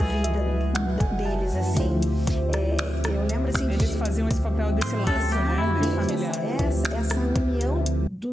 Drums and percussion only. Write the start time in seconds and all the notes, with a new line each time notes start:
0.24 closed hi-hat
0.75 finger snap, closed hi-hat
1.00 kick, closed hi-hat
1.77 kick, closed hi-hat
2.02 closed hi-hat
2.27 kick, closed hi-hat
2.53 cross-stick, closed hi-hat
2.79 finger snap, closed hi-hat
3.04 cross-stick, closed hi-hat
3.29 closed hi-hat
3.54 finger snap, kick, closed hi-hat
3.80 kick, closed hi-hat
4.05 closed hi-hat
4.31 kick, closed hi-hat
4.81 finger snap, closed hi-hat
5.07 kick, closed hi-hat
5.83 closed hi-hat
6.09 closed hi-hat
6.34 closed hi-hat
6.59 kick, closed hi-hat
6.85 finger snap, closed hi-hat
7.10 cross-stick, closed hi-hat
7.36 kick, closed hi-hat
7.61 closed hi-hat
7.86 closed hi-hat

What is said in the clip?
vida deles, assim. É, eu lembro assim. Eles de... faziam esse papel desse laço, né, Exatamente, né? Familiar. Essa, essa, essa união do,